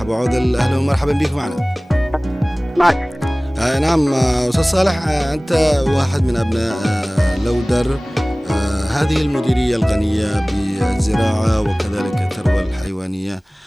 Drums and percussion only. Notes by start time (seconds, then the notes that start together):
0.26 closed hi-hat
0.44 kick
0.58 closed hi-hat
0.91 kick, closed hi-hat
1.10 cross-stick
1.25 cross-stick, snare, closed hi-hat
1.58 closed hi-hat
1.76 snare
1.91 kick, closed hi-hat
2.24 closed hi-hat
2.42 kick
2.57 closed hi-hat
2.89 cross-stick, snare, closed hi-hat
3.22 closed hi-hat
3.55 closed hi-hat
3.74 cross-stick
3.88 cross-stick, snare, closed hi-hat
4.21 kick, closed hi-hat
4.54 kick, closed hi-hat
4.87 closed hi-hat
5.20 snare, closed hi-hat
5.53 closed hi-hat
5.72 kick
5.86 closed hi-hat
6.19 kick, closed hi-hat
6.52 snare, closed hi-hat
6.85 snare, closed hi-hat
7.03 snare
7.18 kick, closed hi-hat
7.51 closed hi-hat
7.69 kick
7.84 closed hi-hat
8.17 cross-stick, snare, closed hi-hat
8.50 closed hi-hat
8.83 closed hi-hat
9.02 cross-stick
9.16 cross-stick, snare, closed hi-hat
9.49 kick, closed hi-hat
9.82 kick, closed hi-hat
10.15 closed hi-hat
10.48 snare, closed hi-hat
10.81 closed hi-hat
10.99 kick
11.14 closed hi-hat
11.47 kick, closed hi-hat
11.66 cross-stick
11.80 cross-stick, snare, closed hi-hat
12.13 closed hi-hat
12.31 snare
12.46 kick, closed hi-hat
12.79 closed hi-hat